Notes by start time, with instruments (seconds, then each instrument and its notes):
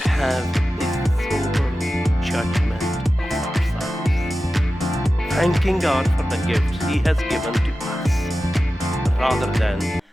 0.05 fingered electric bass F2, grand piano D3 F3 A3 C4 F4, clean electric guitar D4 F4 A4, string section F4 D5 A5, kick, closed hi-hat, crash
0.30 open hi-hat
0.43 fingered electric bass F2
0.55 clean electric guitar D4 F4 A4, kick, clap, closed hi-hat
0.80 fingered electric bass F2, grand piano D3 F3 A3 C4 F4, muted clean electric guitar stroke, open hi-hat
0.93 fingered electric bass C2, muted clean electric guitar stroke, closed hi-hat
1.05 grand piano D3 G3 A3 B3 F4, string section B4, kick, closed hi-hat
1.18 clean electric guitar B3 F4 A4, muted fingered electric bass stroke
1.30 fingered electric bass G1, grand piano D3 G3 A3 B3 F4, open hi-hat
1.43 closed hi-hat
1.55 clean electric guitar B3 F4 A4, kick, clap, closed hi-hat
1.68 fingered electric bass F2
1.80 string section F3 D5, clean electric guitar D4 F4 A4, open hi-hat
1.93 fingered electric bass F2
2.05 fingered electric bass F2, grand piano D3 F3 A3 C4 F4, kick, closed hi-hat
2.30 open hi-hat
2.43 fingered electric bass F2
2.55 clean electric guitar D4 F4 A4, kick, clap, closed hi-hat
2.80 fingered electric bass F2, grand piano D3 F3 A3 C4 F4, muted clean electric guitar stroke, open hi-hat
2.93 fingered electric bass C2, muted clean electric guitar stroke, closed hi-hat
3.06 string section E5 C6, kick, closed hi-hat
3.18 clean electric guitar E4 F4 C5, muted fingered electric bass stroke
3.30 fingered electric bass D2, grand piano D3 F3 A3 C4 E5, open hi-hat
3.43 clap, closed hi-hat
3.55 clean electric guitar E4 F4 C5, kick, clap, closed hi-hat
3.68 fingered electric bass A1
3.80 grand piano D3 F3 A3 C4 E4, muted clean electric guitar stroke, open hi-hat
4.05 fingered electric bass F2, grand piano F3 A3 C4 F4, clean electric guitar D4 F4 A4, string section D5 A5, kick, closed hi-hat
4.31 open hi-hat
4.43 fingered electric bass F2
4.55 clean electric guitar D4 F4 A4, kick, clap, closed hi-hat
4.80 fingered electric bass F2, grand piano D3 F3 A3 C4 F4, muted clean electric guitar stroke, open hi-hat
4.93 fingered electric bass C2, muted clean electric guitar stroke, closed hi-hat
5.05 grand piano D3 A3 B3, string section B4, kick, closed hi-hat
5.18 clean electric guitar B3 F4 A4, muted fingered electric bass stroke
5.30 fingered electric bass G1, grand piano D3 G3 A3 B3 F4, open hi-hat
5.43 closed hi-hat
5.55 clean electric guitar B3 F4 A4, kick, clap, closed hi-hat
5.68 fingered electric bass F2
5.80 clean electric guitar D4 F4 A4, string section D5, open hi-hat
5.93 fingered electric bass F2
6.05 fingered electric bass F2, grand piano D3 F3 A3 C4 F4, kick, closed hi-hat
6.18 closed hi-hat
6.30 open hi-hat
6.43 fingered electric bass F2, closed hi-hat
6.55 fingered electric bass F2, clean electric guitar D4 F4 A4, kick, clap, closed hi-hat
6.68 closed hi-hat
6.80 fingered electric bass F2, grand piano D3 F3 A3 C4 F4, muted clean electric guitar stroke, open hi-hat
6.93 fingered electric bass C2, muted clean electric guitar stroke, kick, closed hi-hat
7.05 string section E5 C6, kick, closed hi-hat
7.18 clean electric guitar E4 F4 C5, muted fingered electric bass stroke
7.30 fingered electric bass D2, grand piano D3 F3 A3 C4 E5, open hi-hat
7.43 muted fingered electric bass stroke, clap, closed hi-hat
7.55 fingered electric bass D2, clean electric guitar E4 F4 C5, kick, clap, closed hi-hat
7.80 grand piano D3 F3 A3 C4 E4, muted clean electric guitar stroke, open hi-hat
8.05 fingered electric bass F2, grand piano D3 F3 A3 C4 F4, clean electric guitar D4 F4 A4, string section D5 A5, kick, closed hi-hat
8.31 open hi-hat
8.43 fingered electric bass F2
8.55 fingered electric bass F2, clean electric guitar D4 F4 A4, kick, clap, closed hi-hat
8.80 fingered electric bass F2, grand piano D3 F3 A3 C4 F4, muted clean electric guitar stroke, open hi-hat
8.93 fingered electric bass C2, muted clean electric guitar stroke, closed hi-hat
9.05 grand piano D3 G3 B3, string section B4, kick, closed hi-hat
9.18 clean electric guitar B3 F4 A4, muted fingered electric bass stroke
9.30 fingered electric bass G1, grand piano D3 G3 A3 B3 F4, open hi-hat
9.43 closed hi-hat
9.55 clean electric guitar B3 F4 A4, kick, clap, closed hi-hat
9.68 fingered electric bass F2
9.80 clean electric guitar D4 F4 A4, string section D5 A5, open hi-hat
9.93 fingered electric bass F2